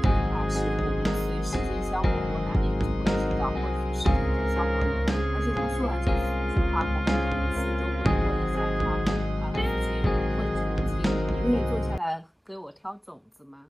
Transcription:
Already playing: tonewheel organ G#4 C6
0.04 sub bass G#1, clean electric guitar G#2 D#3 F#3 C4 F#4 G#4, grand piano G#2 D#3 C4 D#4 F#4 G#4, alto saxophone G#4, tonewheel organ F#5 D#6, kick, floor tom
0.54 grand piano C4 D#4 F#4 G#4
0.79 floor tom
1.03 grand piano C4 D#4 F#4 A#4, snare
1.53 sub bass F#1, clean electric guitar F#3 C4 F#4 G#4, grand piano C4 D#4 F#4 G#4, floor tom
2.04 clean electric guitar G#2 D#3 F#3 C4 F#4 G#4, grand piano C4 D#4 F#4 A#4, kick, floor tom
2.54 sub bass G#1, grand piano C4 D#4 F#4 A#4, kick
2.81 floor tom
3.05 grand piano C4 D#4 F#4 A#4, snare
3.31 floor tom
3.55 sub bass C2, clean electric guitar F#3 C4 F#4 G#4, grand piano C4 D#4 F#4 G#4
4.05 sub bass C#2, grand piano G#2 C4 C#4 F4 G#4, clean electric guitar C#3 G#3 C4 F4 G#4, tonewheel organ G#4 F5 C#6, alto saxophone A#4, kick, floor tom
4.55 grand piano C4 C#4 F4 G#4
4.81 floor tom
5.06 grand piano C4 C#4 F4 G#4, alto saxophone G#4, snare
5.55 sub bass C2, grand piano C4 C#4 F4 G#4, clean electric guitar C4 F4 G#4, floor tom
5.83 alto saxophone F4
6.06 clean electric guitar G#3 C4 F4 G#4, grand piano C4 C#4 F4 A#4, tonewheel organ A#5, kick
6.56 sub bass C#2, grand piano C4 C#4 F4 G#4, kick
6.81 floor tom
7.06 grand piano C4 C#4 F4 G#4, snare
7.32 floor tom
7.55 sub bass C#2, grand piano C4 C#4 F4 A#4
8.05 sub bass G#1, clean electric guitar G#2 D#3 F#3 G#3 C4 G#4, grand piano G#2 D#3 C4 D#4 F#4 G#4, alto saxophone G#4, tonewheel organ F#5 C6 D#6, kick, floor tom
8.54 grand piano C4 D#4 F#4 G#4, alto saxophone G#4
8.80 floor tom
9.05 grand piano C4 D#4 F#4 G#4, snare
9.54 sub bass A#1, clean electric guitar F#3 G#3 C4 G#4, grand piano C4 D#4 F#4 G#4, alto saxophone A#4, floor tom
10.04 clean electric guitar G#2 D#3 F#3 G#3 C4 G#4, grand piano C4 D#4 F#4 A#4, alto saxophone G#4, kick
10.54 sub bass G#1, grand piano C4 D#4 F#4 G#4
10.78 floor tom
11.04 grand piano C4 D#4 F#4 A#4, snare
11.29 floor tom
11.52 sub bass C2, grand piano C4 D#4 F#4 G#4

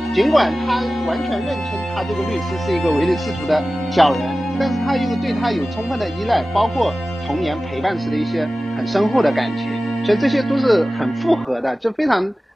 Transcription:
Already playing: cello D#2, viola D#4, violin F#4
0.05 violin A#5
0.38 viola C4, violin G#5
1.08 violin F#5
1.40 cello F2, viola C4, violin F4 A5
1.96 violin A#5
2.14 violin C6
2.49 violin A5
3.18 violin F5
3.51 cello F#2, violin D#4 F#5
4.03 violin A#5
4.20 violin G#5
4.54 viola A#3, violin C#4 F#5
5.27 violin D#5
5.62 cello F2, viola C4, violin F4 F5
6.33 violin F#5
6.71 violin F5
7.32 violin C#5
7.51 violin C5
7.93 cello A#2, viola C#4, violin F4 A#4

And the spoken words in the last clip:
尽管他完全认清他这个律师是一个唯利是图的小人，但是他又对他有充分的依赖，包括童年陪伴时的一些很深厚的感情，所以这些都是很复合的，就非常